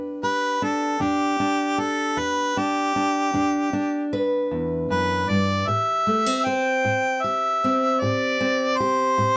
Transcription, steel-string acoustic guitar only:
Already playing: E2 D4 G4 B4
0.23 G4
0.62 D4
1.00 E2 D4
1.40 D4
1.78 G4
2.17 E2
2.57 D4
2.96 D4
3.34 E2 D4
3.73 D4
4.13 B4
4.51 E2
4.90 F#2
5.30 G2
5.68 A2 G4
6.07 A3
6.26 C4
6.46 C5
6.85 A2
7.24 G4
7.64 C4
8.02 A2 G4
8.41 C4
8.80 G4
9.18 A2

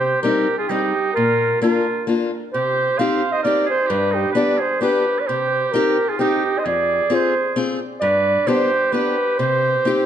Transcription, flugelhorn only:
Already playing: C5
0.22 A#4
0.58 G#4
0.68 G4
1.13 A#4
1.61 A#4
2.53 C5
2.98 F5
3.32 D#5
3.44 D5
3.69 C5
3.90 B4
4.14 G4
4.35 D5
4.61 C5
4.82 B4
5.21 D5
5.27 C5
5.72 A#4
6.09 G#4
6.18 G4
6.59 D#5
6.66 D5
7.14 C5
8.01 D5
8.47 C5
8.92 B4
9.38 C5

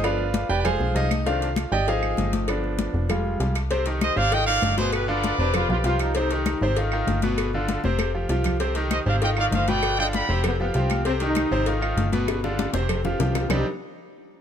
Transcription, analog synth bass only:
Already playing: G1
0.49 F1
0.80 B1
0.95 C2
1.72 G#1
2.17 G1
2.94 F1
3.40 C2
4.16 G#1
4.62 G1
5.38 F1
5.69 B1
5.84 C2
6.61 G#1
7.07 G1
7.84 F1
8.29 C2
9.06 G#1
9.52 G1
10.29 F1
10.75 C2
11.51 G#1
11.97 G1
12.73 F1
13.20 C2
13.49 C2

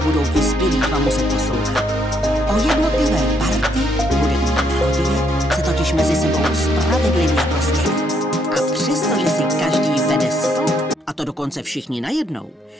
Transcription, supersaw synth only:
0.01 A#3 D#4 A#4
0.36 C4 D#4 G#4
0.59 C4 D#4 G#4
0.94 C4 D#4 G#4
1.30 C4 D#4 G#4
1.53 C4 D#4 F4
1.88 C4 D#4 A#4
2.23 C4 D#4 G#4
2.47 C4 D#4 G#4
2.82 C4 D#4 G#4
3.17 C4 D#4 G#4
3.41 C4 D#4 F4
3.76 C4 D#4 A#4
4.11 C#4 F4 G#4
4.34 C#4 F4 G#4
4.69 C#4 F4 G#4
5.05 C#4 F4 G#4
5.28 C#4 F4 G#4
5.63 C#4 F4 A#4
5.98 A#3 D#4 G4
6.22 A#3 D#4 G4
6.57 A#3 D#4 G4
6.92 A#3 D#4 G4
7.15 A#3 D#4 F4
7.51 A#3 D#4 A#4
7.86 C4 D#4 G#4
8.09 C4 D#4 G#4
8.44 C4 D#4 G#4
8.79 C4 D#4 G#4
9.03 C4 D#4 F4
9.38 C4 D#4 A#4
9.73 C4 D#4 G#4
9.97 C4 D#4 G#4
10.32 C4 D#4 G#4
10.67 C4 D#4 G#4
10.90 C4 D#4 F4

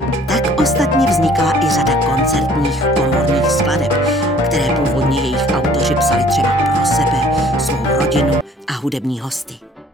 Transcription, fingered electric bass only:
Already playing: C2
0.60 D2
1.07 G1
1.85 A#1
2.17 A#1
2.32 C2
3.12 D2
3.59 G1
4.38 A#1
4.85 C2
5.63 D2
6.11 G1
6.91 A#1
7.37 C2
8.16 D2

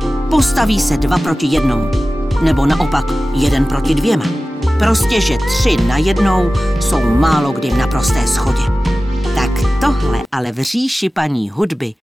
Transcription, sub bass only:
Already playing: D1
0.99 F1
1.55 D1
2.70 D1
4.63 D2
5.01 G1
5.79 G1
7.14 A#1
7.71 G1
8.86 G1

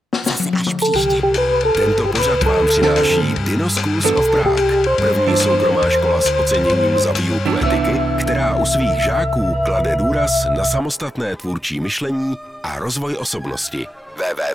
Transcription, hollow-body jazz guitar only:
2.83 D3 C4 F4 A4
4.04 E3 B3 D4
5.27 E3 D4
7.46 E3 B3 D4
7.59 E3
7.66 B3
7.71 D4

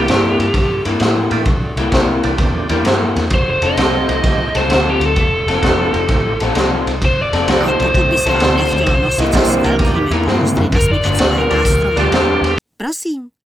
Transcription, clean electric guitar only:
0.07 C3 G3 A#3 E4
0.86 C3 G3 A#3 E4
1.01 C3 G3 A#3 E4
1.78 C3 G3 A#3 E4
1.92 C3 G3 A#3 E4
2.69 C3 G3 A#3 E4
2.85 C3 G3 A#3 E4
3.63 F3 C4 D#4 A4
3.78 F3 C4 D#4 A4
4.55 F3 C4 D#4 A4
4.71 F3 C4 D#4 A4
5.48 F3 C4 D#4 A4
5.64 F3 C4 D#4 A4
6.41 F3 C4 D#4 A4
6.56 F3 C4 D#4 A4
7.33 F3 C4 D#4 A4
7.47 F3 C4 D#4 A4
8.26 F3 C4 D#4 A4
8.41 F3 C4 D#4 A4
9.18 C3 G3 A#3 E4
9.34 C3 G3 A#3 E4
10.11 C3 G3 A#3 E4
10.26 C3 G3 A#3 E4
11.05 G2 F3 B3 D4
11.20 G2 F3 B3 D4
11.97 G2 F3 B3 D4
12.11 G2 F3 B3 D4

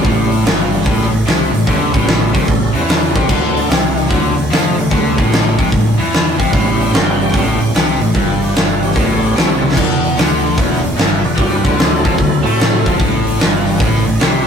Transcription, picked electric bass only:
0.05 A1
0.46 G1
0.86 A1
1.13 A1
1.27 C2
1.54 A1
1.67 D2
1.94 A1
2.35 C2
2.48 A1
2.75 E2
3.15 C2
3.29 D2
3.70 C2
4.10 D2
4.37 D2
4.51 F2
4.78 D2
4.91 D2
5.18 A1
5.59 C2
5.72 A1
5.99 E2
6.39 C2
6.53 A1
6.92 G1
7.34 A1
7.60 A1
7.74 C2
8.02 A1
8.15 G1
8.96 A1
9.36 C2
9.77 E1
10.17 D2
10.58 E1
10.84 E1
10.97 G1
11.24 E1
11.38 G2
11.65 D2
12.05 F2
12.18 D2
12.46 A2
12.86 F2
13.00 A1
13.40 G1
13.80 A1
14.07 A1
14.20 C2

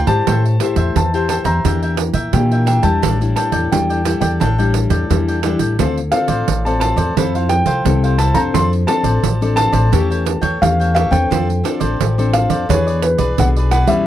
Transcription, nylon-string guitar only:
Already playing: D3
0.07 E4 G4 C5
0.27 A3
0.60 E4 G4 C5
0.95 E3
1.14 E4 G4 C5
1.65 E3 A#3 D4 G4
2.34 E3 A#3 D4 G4
2.83 G3 D4 E4
3.03 A2
3.21 G3 D4 E4
3.72 E3 G3 D4 E4
4.05 G3 D4 E4
4.41 A2
4.59 G3 D4 E4
5.10 E3 G3 D4 E4
5.43 G3 D4 E4
5.79 D3 C4 F4 A4
6.12 C4 F4 A4
6.48 A2
6.66 C4 F4 A4
7.17 F3 C4 E4 A4
7.85 C3 C4 E4 A4
8.34 C4 D4 A4
8.54 F3
8.88 C4 D4 A4
9.23 F3
9.41 C4 D4 A4
9.92 E3 A3 C#4 G4
10.62 E3 A3 C#4 G4
11.11 C4 D4 A4
11.31 F3
11.64 C4 D4 A4
11.99 F3
12.18 C4 D4 A4
12.69 E3 B3 D4 G#4
13.38 B2 B3 D4 G#4
13.87 G3 C#4 E4

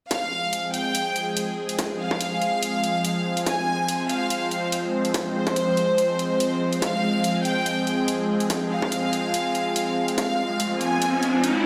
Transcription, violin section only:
0.11 F5
0.74 G5
2.00 F5
3.47 G#5
4.09 F5
5.35 C5
6.82 F5
7.45 G5
8.71 F5
10.18 F5
10.81 G#5

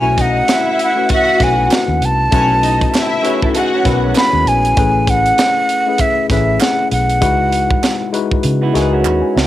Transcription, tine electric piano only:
Already playing: A3 C#4 E4 F#4 B4
0.96 A3 C#4 E4 F#4 B4
1.39 A3 C#4 D#4 F#4 B4
1.47 E4
2.32 A3 C#4 D#4 F#4 B4
2.39 E4
3.22 A3 C#4 D#4 F#4 B4
3.30 E4
3.84 B3 C#4 E4 F#4 A#4
3.93 B4
4.77 A3 C#4 E4 G#4 B4
5.86 A3 C#4 E4 G#4 B4
6.30 A3 C#4 E4 G#4 B4
7.21 G#3 D#4 E4 F#4 B4
8.13 G#3 D#4 E4 F#4 B4
8.73 G#3 D#4 E4 F#4 A#4
8.81 B4
9.05 B5
9.22 G#5
9.35 E5

